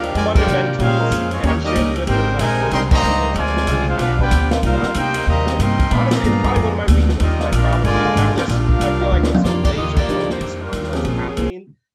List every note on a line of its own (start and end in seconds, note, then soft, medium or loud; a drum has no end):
0.00 0.14 D2 loud
0.00 0.44 F3 loud
0.00 0.13 A#3 medium
0.00 0.13 D4 medium
0.00 0.14 D4 medium
0.00 0.44 D4 medium
0.00 0.44 D#4 medium
0.00 0.13 F4 medium
0.00 0.14 G4 medium
0.00 0.44 G4 loud
0.00 0.14 A#4 medium
0.00 0.14 F5 loud
0.00 ride medium
0.15 0.46 F2 medium
0.15 0.36 D#3 soft
0.15 0.36 G3 soft
0.15 0.24 G#3 medium
0.15 0.37 D4 medium
0.15 0.25 F4 medium
0.15 0.37 F4 medium
0.15 0.25 A#4 medium
0.15 0.25 D5 medium
0.15 0.25 G#5 medium
0.15 ride medium
0.35 0.76 A#3 medium
0.35 0.76 D4 medium
0.35 0.77 F4 medium
0.35 0.76 G4 medium
0.35 0.77 A#4 medium
0.35 0.77 D5 medium
0.35 0.77 G5 loud
0.35 kick loud
0.35 crash medium
0.47 0.78 C3 loud
0.47 0.68 D#3 medium
0.47 0.69 G3 medium
0.47 0.69 D4 medium
0.47 0.69 F4 medium
0.47 hi-hat pedal medium
0.78 1.10 A#2 loud
0.78 1.27 G#3 medium
0.78 1.00 A#3 medium
0.78 1.27 C#4 medium
0.78 1.01 C#4 medium
0.78 1.28 C#4 medium
0.78 1.27 F4 medium
0.78 1.28 G#4 medium
0.78 1.01 G#4 medium
0.78 1.28 C5 medium
0.78 1.01 C5 medium
0.78 1.28 F5 loud
0.78 ride medium
0.99 1.07 G#3 medium
0.99 1.07 C4 medium
0.99 1.07 C#4 medium
0.99 1.07 A#4 loud
1.11 1.42 F2 loud
1.11 1.32 A#3 medium
1.11 1.33 C#4 medium
1.11 1.33 G#4 medium
1.11 1.33 C5 medium
1.11 hi-hat pedal medium
1.11 ride medium
1.31 1.43 F3 medium
1.31 1.43 G#3 medium
1.31 1.44 G#3 medium
1.31 1.44 C4 medium
1.31 1.41 C#4 medium
1.31 1.44 F4 medium
1.31 1.44 C#5 medium
1.31 ride medium
1.42 1.74 D#2 medium
1.42 1.64 D#3 medium
1.42 1.52 G3 medium
1.42 1.51 A#3 medium
1.42 1.65 A#3 soft
1.42 1.54 A#3 medium
1.42 1.51 C#4 medium
1.42 1.65 C#4 medium
1.42 1.54 D#4 medium
1.42 1.65 G4 medium
1.42 1.54 G4 medium
1.42 1.54 C#5 loud
1.42 ride medium
1.63 1.93 G3 medium
1.63 1.93 A#3 medium
1.63 1.94 C#4 medium
1.63 1.93 D#4 medium
1.63 1.94 G4 medium
1.63 1.94 A#4 medium
1.63 1.94 D#5 loud
1.75 2.06 C#2 loud
1.75 1.96 D#3 medium
1.75 1.97 A#3 medium
1.75 1.97 C#4 medium
1.75 1.97 G4 medium
1.75 hi-hat pedal medium
1.75 ride medium
1.96 ride medium
2.07 2.38 G#1 loud
2.07 2.29 G#3 medium
2.07 2.37 C4 medium
2.07 2.29 C4 medium
2.07 2.30 D4 medium
2.07 2.37 D#4 medium
2.07 2.38 D#4 medium
2.07 2.37 G4 medium
2.07 2.30 G4 medium
2.07 2.37 A#4 medium
2.07 2.38 C5 medium
2.07 2.37 G5 loud
2.07 ride medium
2.38 2.70 A#1 medium
2.38 2.68 C3 medium
2.38 2.69 D#3 medium
2.38 2.69 G#3 medium
2.38 2.60 G#3 medium
2.38 2.61 C4 medium
2.38 2.61 D4 medium
2.38 2.70 D#4 loud
2.38 2.70 A#4 loud
2.38 2.70 C5 medium
2.38 2.70 G#5 loud
2.38 hi-hat pedal medium
2.38 ride medium
2.42 2.61 G4 medium
2.59 2.67 G3 loud
2.59 2.67 C4 medium
2.59 2.67 D4 loud
2.59 2.67 A#4 loud
2.71 3.02 C2 medium
2.71 2.80 D#3 loud
2.71 2.81 G3 medium
2.71 2.93 G#3 medium
2.71 2.81 C4 medium
2.71 2.93 C4 medium
2.71 2.94 D4 medium
2.71 2.94 G4 medium
2.71 2.82 A#4 medium
2.71 2.82 D#5 medium
2.71 2.82 G5 medium
2.71 2.81 C6 loud
2.71 ride medium
2.91 3.32 D#3 medium
2.91 3.32 G3 medium
2.91 3.32 A#3 medium
2.91 3.33 G4 loud
2.91 3.33 C5 loud
2.91 3.33 D#5 loud
2.91 3.33 A#5 loud
2.91 kick loud
2.91 crash medium
3.03 3.34 C#2 loud
3.03 3.24 G#3 medium
3.03 3.25 C4 medium
3.03 3.25 D4 medium
3.03 3.25 G4 medium
3.03 hi-hat pedal medium
3.35 3.66 D2 loud
3.35 3.87 C3 medium
3.35 3.56 D3 soft
3.35 3.87 F3 loud
3.35 3.87 G#3 medium
3.35 3.56 G#3 medium
3.35 3.57 C4 medium
3.35 3.57 F4 medium
3.35 3.88 F4 medium
3.35 3.88 C5 medium
3.35 3.88 D5 medium
3.35 3.88 G#5 loud
3.35 ride medium
3.46 snare soft
3.57 snare medium
3.66 3.98 C2 loud
3.66 3.88 D3 medium
3.66 3.99 F3 medium
3.66 3.89 G#3 medium
3.66 3.99 C4 medium
3.66 3.89 C4 medium
3.66 3.99 D4 medium
3.66 3.89 F4 medium
3.66 3.99 G#4 loud
3.66 hi-hat pedal medium
3.66 ride medium
3.88 3.99 G#3 medium
3.88 3.99 C4 medium
3.88 3.99 D4 medium
3.88 3.98 F4 medium
3.88 3.99 G#4 medium
3.88 3.99 C5 medium
3.88 3.99 F5 medium
3.99 4.30 B1 medium
3.99 4.20 G2 soft
3.99 4.21 F3 soft
3.99 4.18 B3 medium
3.99 4.21 B3 medium
3.99 4.18 D4 medium
3.99 4.21 D4 medium
3.99 4.19 D4 medium
3.99 4.18 F4 medium
3.99 4.19 G4 medium
3.99 4.19 B4 medium
3.99 4.19 F5 loud
3.99 snare soft
3.99 ride medium
4.19 4.49 B3 medium
4.19 4.49 D4 medium
4.19 4.50 F4 loud
4.19 4.49 G4 medium
4.19 4.50 B4 loud
4.19 4.50 D5 medium
4.19 4.50 G5 loud
4.19 kick medium
4.31 4.62 D2 loud
4.31 4.52 G2 medium
4.31 4.53 F3 medium
4.31 4.53 B3 medium
4.31 4.53 D4 medium
4.31 hi-hat pedal medium
4.31 ride medium
4.50 4.59 D#3 medium
4.50 4.59 A#3 loud
4.50 4.59 C4 medium
4.50 4.59 F4 loud
4.50 snare medium
4.50 ride medium
4.62 4.82 C2 loud
4.62 4.84 C3 medium
4.62 4.84 G3 soft
4.62 4.94 G3 medium
4.62 4.85 A#3 medium
4.62 4.94 A#3 medium
4.62 4.85 D#4 medium
4.62 4.94 D#4 medium
4.62 4.94 F4 medium
4.62 4.94 A#4 medium
4.62 4.94 C5 medium
4.62 4.94 F5 loud
4.62 ride medium
4.82 muted upright bass stroke soft
4.82 snare medium
4.94 5.26 D2 medium
4.94 5.16 C3 medium
4.94 5.16 G3 medium
4.94 5.17 A#3 medium
4.94 5.25 A#3 medium
4.94 5.17 D#4 medium
4.94 5.26 D#4 medium
4.94 5.25 G4 medium
4.94 5.26 A#4 medium
4.94 5.26 C5 medium
4.94 5.26 G5 loud
4.94 hi-hat pedal medium
4.94 ride medium
5.14 5.57 D#3 loud
5.14 5.57 A#3 medium
5.14 5.57 C4 medium
5.14 5.57 G4 loud
5.14 ride medium
5.26 5.58 D#2 medium
5.26 5.48 C3 medium
5.26 5.57 D#3 medium
5.26 5.57 G3 medium
5.26 5.48 G3 soft
5.26 5.57 A#3 medium
5.26 5.49 A#3 medium
5.26 5.49 D#4 medium
5.26 5.58 G4 medium
5.26 5.58 C5 medium
5.26 5.58 D#5 medium
5.26 5.58 A#5 loud
5.47 snare medium
5.59 5.90 G2 loud
5.59 5.80 C3 medium
5.59 5.91 D#3 medium
5.59 5.91 G3 medium
5.59 5.81 G3 medium
5.59 5.81 A#3 medium
5.59 5.91 C4 medium
5.59 5.81 D#4 medium
5.59 5.93 A#4 medium
5.59 5.93 D#5 medium
5.59 5.92 G5 medium
5.59 5.93 C6 loud
5.59 hi-hat pedal medium
5.59 ride medium
5.79 kick medium
5.79 ride medium
5.91 6.12 A#2 medium
5.91 6.22 A#2 loud
5.91 6.12 F3 medium
5.91 6.13 G#3 medium
5.91 6.12 G#3 medium
5.91 6.12 B3 medium
5.91 6.13 B3 medium
5.91 6.13 D4 medium
5.91 6.12 G#4 medium
5.91 6.12 D5 medium
5.91 6.12 F5 medium
5.91 6.12 B5 loud
5.91 ride medium
6.11 6.76 D3 medium
6.11 6.76 F3 medium
6.11 6.76 A#3 medium
6.11 6.77 G#4 medium
6.11 6.77 D5 medium
6.11 6.77 F5 medium
6.11 6.77 A#5 loud
6.11 snare loud
6.11 ride medium
6.23 6.55 G2 medium
6.23 6.45 A#2 medium
6.23 6.45 G#3 medium
6.23 6.45 B3 medium
6.23 6.46 D4 medium
6.23 hi-hat pedal medium
6.43 6.85 B2 medium
6.43 6.85 D3 loud
6.43 6.85 A#3 medium
6.43 6.85 G#4 loud
6.43 kick medium
6.43 ride medium
6.55 6.87 F2 medium
6.55 6.77 A#2 medium
6.55 6.77 G#3 medium
6.55 6.77 B3 medium
6.55 6.78 D4 medium
6.55 ride medium
6.88 7.19 D2 loud
6.88 7.09 A#2 medium
6.88 7.10 G#3 medium
6.88 7.10 B3 medium
6.88 7.10 D4 medium
6.88 hi-hat pedal medium
6.88 ride medium
6.98 snare soft
7.09 snare medium
7.19 7.51 D#2 loud
7.19 7.41 D#3 medium
7.19 7.49 G3 medium
7.19 7.42 G3 medium
7.19 7.49 A#3 medium
7.19 7.51 A#3 medium
7.19 7.42 D4 medium
7.19 7.49 D#4 medium
7.19 7.51 F4 medium
7.19 7.42 F4 medium
7.19 7.51 G4 medium
7.19 7.51 D#5 loud
7.19 ride medium
7.39 7.48 D#3 loud
7.39 7.47 G3 medium
7.39 7.48 D4 medium
7.39 7.48 F4 loud
7.39 snare soft
7.51 7.83 A#1 loud
7.51 7.73 D#3 medium
7.51 7.73 G3 medium
7.51 7.84 A#3 medium
7.51 7.73 D4 medium
7.51 7.84 D4 medium
7.51 7.85 D4 loud
7.51 7.84 F4 medium
7.51 7.74 F4 medium
7.51 7.85 G4 medium
7.51 7.84 A#4 medium
7.51 7.85 F5 loud
7.51 hi-hat pedal medium
7.51 ride medium
7.72 ride medium
7.83 8.02 G1 medium
7.83 8.32 A#2 loud
7.83 8.32 D3 loud
7.83 8.05 D#3 medium
7.83 8.06 G3 medium
7.83 8.32 G#3 loud
7.83 8.06 D4 medium
7.83 8.33 F4 loud
7.83 8.07 F4 medium
7.83 8.33 A#4 loud
7.83 8.33 D5 loud
7.83 8.33 G#5 loud
7.83 ride medium
8.03 8.45 D3 loud
8.03 8.45 F3 loud
8.03 8.45 D4 loud
8.03 8.45 F4 loud
8.03 muted upright bass stroke soft
8.16 8.34 G#1 loud
8.16 8.38 D#3 medium
8.16 8.38 G3 medium
8.16 8.38 D4 medium
8.16 8.39 F4 medium
8.16 hi-hat pedal medium
8.16 ride medium
8.34 8.40 A#3 medium
8.34 8.40 D4 medium
8.34 8.43 F4 medium
8.34 8.40 G4 medium
8.34 8.43 A#4 medium
8.34 8.43 D5 medium
8.34 8.43 G5 medium
8.34 muted upright bass stroke soft
8.34 snare medium
8.34 ride medium
8.46 8.79 A#1 loud
8.46 8.70 D#3 medium
8.46 9.39 A#3 medium
8.46 9.39 D4 medium
8.46 9.41 D4 medium
8.46 9.39 F4 medium
8.46 9.41 G4 medium
8.46 9.41 A#4 medium
8.46 9.41 F5 loud
8.46 snare soft
8.46 ride medium
8.50 8.70 G3 medium
8.50 8.70 D4 medium
8.50 8.71 F4 medium
8.69 kick medium
8.79 9.11 C2 loud
8.79 9.02 D#3 medium
8.79 9.02 G3 medium
8.79 9.02 D4 medium
8.79 9.03 F4 medium
8.79 hi-hat pedal medium
8.79 ride medium
9.00 9.08 D#3 loud
9.00 9.08 G3 medium
9.00 9.08 D4 medium
9.00 9.08 F4 loud
9.12 9.43 D2 medium
9.12 9.33 D#3 medium
9.12 9.34 G3 medium
9.12 9.34 D4 medium
9.12 9.35 F4 medium
9.23 snare medium
9.32 9.40 D#3 loud
9.32 9.40 G3 medium
9.32 9.40 D4 medium
9.32 9.40 F4 loud
9.32 mid tom loud
9.44 9.75 F2 loud
9.44 9.66 D#3 medium
9.44 9.66 G3 medium
9.44 9.63 A#3 medium
9.44 9.67 D4 medium
9.44 9.64 F4 medium
9.44 9.67 F4 medium
9.44 9.63 G4 medium
9.44 9.63 D5 loud
9.44 snare medium
9.44 hi-hat pedal medium
9.65 9.70 A#3 medium
9.65 9.70 F4 medium
9.65 9.70 G4 medium
9.65 9.70 D5 loud
9.65 kick medium
9.65 crash medium
9.76 10.07 D#2 medium
9.76 9.98 D#3 medium
9.76 9.98 G3 soft
9.76 9.96 A#3 medium
9.76 9.99 D4 medium
9.76 9.96 F4 medium
9.76 9.99 F4 medium
9.76 9.96 G4 medium
9.76 9.96 D#5 loud
9.96 10.27 A#3 medium
9.96 10.27 F4 medium
9.96 10.27 G4 medium
9.96 10.27 D5 loud
9.96 kick medium
9.96 crash medium
10.08 10.39 D2 medium
10.08 10.29 D#3 medium
10.08 10.26 F3 medium
10.08 10.30 G3 medium
10.08 10.27 A#3 medium
10.08 10.27 D4 medium
10.08 10.30 D4 medium
10.08 10.27 D#4 medium
10.08 10.30 F4 medium
10.08 10.27 G4 medium
10.08 hi-hat pedal medium
10.19 snare soft
10.30 10.59 A#3 medium
10.30 10.60 F4 medium
10.30 10.60 G4 medium
10.30 10.60 C5 medium
10.30 snare soft
10.40 10.72 F2 medium
10.40 10.62 D#3 soft
10.40 10.62 G3 soft
10.40 10.62 D4 soft
10.40 10.63 F4 medium
10.40 ride medium
10.62 10.93 G3 medium
10.62 10.93 D4 medium
10.62 10.94 F4 medium
10.62 10.93 A#4 loud
10.72 11.04 D#2 loud
10.72 10.94 D#3 medium
10.72 10.94 G3 medium
10.72 10.94 D4 medium
10.72 10.94 F4 medium
10.72 hi-hat pedal medium
10.72 ride medium
10.84 snare soft
10.93 11.35 F3 medium
10.93 11.05 F3 medium
10.93 11.35 A#3 medium
10.93 11.06 A#3 medium
10.93 11.35 C4 medium
10.93 11.35 C#4 medium
10.93 11.06 D4 medium
10.93 11.06 G4 medium
10.93 11.35 G#4 medium
10.93 snare soft
10.93 ride medium
11.04 11.23 A#1 medium
11.04 11.26 G#3 medium
11.04 11.26 A#3 medium
11.04 11.26 C4 medium
11.04 11.26 C#4 medium
11.04 11.26 F4 medium
11.04 11.27 G#4 medium
11.04 11.27 C5 soft
11.04 ride medium
11.25 11.50 F3 medium
11.25 11.50 C4 medium
11.25 11.50 C#4 medium
11.25 11.50 G#4 medium
11.25 muted upright bass stroke soft
11.36 11.50 C2 medium
11.36 11.50 A#3 medium
11.36 11.50 C#4 medium
11.36 11.50 G#4 medium
11.36 11.50 C5 medium
11.36 hi-hat pedal medium
11.36 ride medium